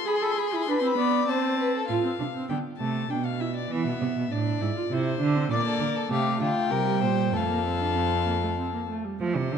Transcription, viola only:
0.06 G#4
0.22 A4
0.37 G#4
0.53 E4
0.68 D4
0.82 C4
0.97 B3
1.27 C4
1.89 F4
2.05 C4
2.19 D4
2.35 C4
2.50 B3
2.80 A3
3.09 D4
3.40 E4
3.70 B3
4.31 D4
4.61 E4
4.76 F4
4.92 E4
5.22 D4
5.36 C4
5.51 A#3
6.10 A3
6.72 G3
7.34 A3
7.49 A#3
7.65 C4
7.81 D4
7.96 C4
8.27 A#3
8.43 A3
8.58 C4
8.74 A#3
8.89 A3
9.05 G3
9.21 A3
9.51 F3

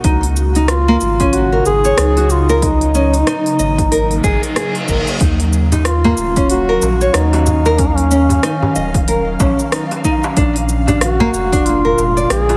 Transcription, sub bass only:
0.04 C#2
1.02 G#1
1.66 G#1
1.98 C#2
3.59 G#1
4.24 G#1
4.88 G#1
5.21 D#2
6.18 D#1
6.82 A#1
7.14 D#2
8.76 D#1
9.40 A#1
10.37 A#1
11.34 F1
11.98 F1
12.30 A#1

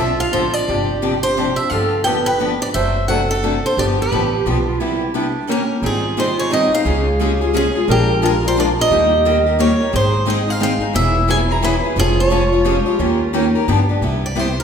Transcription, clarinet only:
Already playing: F4
0.68 G4
1.72 A4
2.06 B4
2.74 C5
3.10 A4
3.78 G4
4.47 F4
4.67 F4
4.80 E4
5.14 D4
5.50 C#4
5.78 E4
5.85 F4
6.51 D#4
6.86 G#4
7.22 G4
7.42 G#4
7.89 A#4
8.22 F4
8.91 G4
9.26 A#4
9.93 G#4
10.96 E4
11.98 F4
12.65 G4
13.00 F4
13.34 D#4
13.68 D4

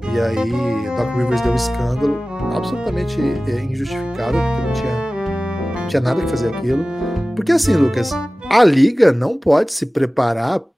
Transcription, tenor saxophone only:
0.03 G#4
0.36 C5
0.53 C#5
0.84 C5
1.31 A#4
1.95 G#4
2.27 F#4
2.75 A#4
2.90 G#4
3.85 F4
4.16 A4
4.32 A#4
4.65 A4
5.12 G4
5.76 F4
6.06 E4
6.52 G4
6.68 F4
7.65 A4
7.95 C5
8.11 D5
8.41 C5

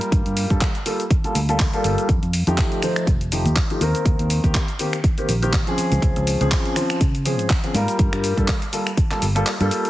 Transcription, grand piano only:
Already playing: G3 A#3 F4 A#4
0.50 G3 A#3 F4 A4
0.85 G3 A#3 F4 A4
1.24 G3 A#3 F4 A4
1.49 G3 A#3 F4 A4
1.73 G3 A#3 F4 A4
2.47 F3 A3 D#4 G4
2.83 F3 A3 D#4 C5
3.32 F3 A3 D#4 G4
3.70 F3 A3 D#4 G4
3.81 D#3 A#3 C4 A#4
4.44 D#3 A#3 C4 G4
4.79 D#3 A#3 C4 G4
5.18 D#3 A#3 C4 G4
5.42 D#3 A#3 C4 G4
5.67 F3 C4 C#4 G#4
6.41 F3 C4 C#4 G#4
6.76 F3 C4 C#4 C5
7.25 F3 C4 C#4 G#4
7.63 F3 C4 C#4 G#4
7.74 G3 A#3 F4 A#4
8.37 G3 A#3 F4 A4
8.72 G3 A#3 F4 A4
9.10 G3 A#3 F4 A4
9.35 G3 A#3 F4 A4
9.60 G3 A#3 F4 A4

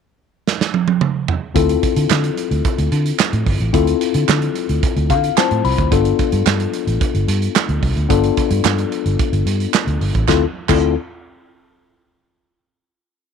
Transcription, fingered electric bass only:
1.56 D2
1.97 D3
2.10 D3
2.51 D2
2.78 D2
2.92 D3
3.33 A2
3.46 G1
3.60 A1
3.74 D2
4.15 D3
4.28 D3
4.69 D2
4.96 D2
5.10 D3
5.51 A2
5.64 C2
5.78 D2
5.92 G1
6.33 G2
6.46 G2
6.87 A1
7.14 G1
7.28 G2
7.69 D2
7.83 C2
7.96 D2
8.10 G1
8.51 G2
8.64 G2
9.06 G1
9.32 G1
9.46 G2
9.87 D2
10.01 G1
10.15 A1
10.28 D2
10.69 D2

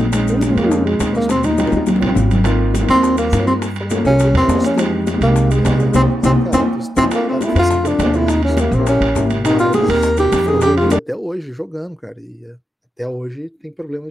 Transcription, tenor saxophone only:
0.57 A#3
0.86 G#3
1.16 A#3
1.31 C4
1.45 D#4
2.90 C4
3.18 A#3
3.47 C4
4.06 C#4
4.37 C4
4.66 C#4
5.22 A#3
5.51 G#3
5.95 C4
6.25 C4
6.54 C4
6.97 C4
7.14 A#3
7.29 C4
7.43 E4
7.59 F4
7.87 D4
8.16 E4
8.29 D#4
8.44 C#4
8.60 A#3
8.74 C4
8.88 C#4
9.46 D#4
9.60 F4
9.74 G#4
9.90 A#4
10.19 G4
10.48 G#4
10.62 G4
10.77 F4
10.92 D4

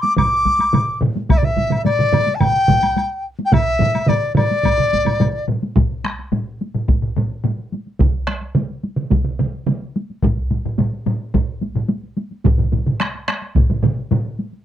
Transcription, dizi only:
0.01 D6
0.17 D6
1.30 E5
1.37 D5
1.44 E5
1.85 D5
2.35 A5
2.39 G5
3.45 G5
3.53 E5
4.08 D5
4.35 D5

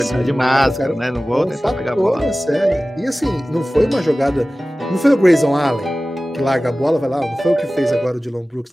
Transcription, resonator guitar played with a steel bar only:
Already playing: B4
2.21 E5
2.54 D5
2.74 G5
3.26 B5
5.33 E5
5.65 B5
5.85 G5
6.17 G#5
7.22 G5
7.39 D5
7.58 B4
7.77 D5
7.93 B4

